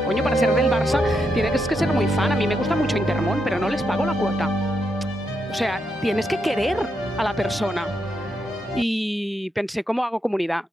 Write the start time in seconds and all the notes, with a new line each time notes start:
Already playing: D3 G5
0.08 D#2 D#3 C5 D#5 G5
0.50 D#5
0.72 G4
0.92 F1 F2 D3 G#4 D5 G#5
1.14 G#3
1.34 A#3 C5
1.56 C4
1.77 G1 G2 D3 D4 B4 D5 G5
2.20 D#4 B4
2.41 F4
2.61 G#1 G#2 D#3 D#4 C5 D#5 G#5
2.84 D4
3.04 D#3 C4 C5 D#5 G#5
3.48 G1 G2 D3 C4 D5 G5
3.93 D3 B3 D5 G5
4.60 A#4
4.82 C5
5.04 D5
5.26 C2 C3 G3 G4 D#5 G5
5.48 G5
5.69 D#2 D#3 G3 D#4 C5 F5
5.89 G5
6.11 G2 G3 A#3 D4 G4 C5 F5
6.33 G#3
6.54 D2 D3 G3 C4 D5
6.76 D#5
6.97 B1 B2 F3 F4 G4 D5 F5
7.19 D4
7.40 G#1 G#2 F3 F4 F5
7.61 D#5
7.83 G1 G2 G4 B4 D5
8.03 C5
8.25 B1 B2 G4 D5
8.46 D#5
8.67 C2 C3 G3 C4 F4 G4 C5 F5